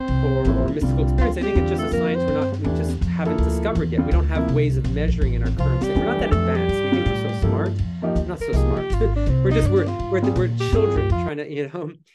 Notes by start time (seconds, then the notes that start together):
Already playing: C4 C5
0.08 C2, ride
0.45 A1 C3 F3 A#3 E4, hi-hat pedal, ride
0.68 muted upright bass stroke, ride
0.81 C2 D3 G3 C4 F4, ride
1.18 D2 F3 F4, snare, ride
1.41 G3 G4, snare, ride
1.55 E2 D3 G3 C4 F4, hi-hat pedal
1.78 A3 A4, ride
1.91 F2 A#3 A#4, hi-hat pedal, ride
2.15 C4 C5
2.28 G2, ride
2.40 snare
2.52 snare
2.64 E2 E3 A3 D4 G4, ride
2.88 snare, ride
3.01 F2, hi-hat pedal, ride
3.25 F3 A#3 E4 A4, ride
3.38 D2, ride
3.75 E2, hi-hat pedal, ride
3.98 D3 G3 C4 F4
4.11 D2, hi-hat pedal, ride
4.35 C3 F3 A#3 E4, ride
4.48 C2, ride
4.84 A#1, snare, hi-hat pedal, ride
5.08 kick, ride
5.21 A1, ride
5.45 snare
5.58 C2 F3 F4, ride
5.81 G3 G4, muted upright bass stroke, snare, ride
5.95 E2 E3 A3 D4 G4, hi-hat pedal
6.19 muted upright bass stroke
6.31 F2 A3 A4, hi-hat pedal, ride
6.55 G3 G4, ride
6.68 G2, ride
6.92 D3 G3 C4 F4, snare
7.05 A2, hi-hat pedal, ride
7.29 ride
7.42 G2 F3 A#3 E4 A4, ride
7.66 ride
7.79 F2, ride
8.02 F3 A#3 D#4 G4
8.15 D#2, hi-hat pedal, ride
8.40 A#4, muted upright bass stroke
8.52 C2 F3 A#3 D#4 G4 G#4, hi-hat pedal, ride
8.77 G4, muted upright bass stroke, ride
8.90 G#1 F4, ride
9.16 D4
9.26 C2 C4, hi-hat pedal, ride
9.50 D#4, snare
9.63 G2 D4, hi-hat pedal, ride
9.75 snare
9.86 F4, snare, ride
9.99 G#2, ride
10.22 G3 C4 F4 G#4, snare
10.36 A#2, hi-hat pedal, ride
10.60 G4
10.72 G2 G3 C4 F4 G#4, hi-hat pedal, ride
10.96 G4, kick, ride
11.09 F2 F4, ride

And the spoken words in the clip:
or or mystical experience i think it's just a science we're not we just haven't discovered yet we don't have ways of measuring in our current state we're not that advanced we think we're so smart we're not so smart we're just yeah. we're we're we're children trying to you know